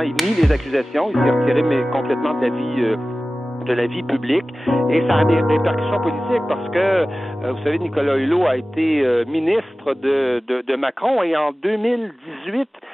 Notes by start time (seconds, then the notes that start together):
Already playing: B2 C#4 D#4 F#4 A#4
0.19 finger snap
0.43 kick
1.14 B2 C#4
1.19 D#4 F#4
1.23 B4
4.67 B2 C#4 D#4 F#4
4.71 B4
5.10 G#2
5.14 B3
5.19 D#4
5.24 F#4
5.29 A#4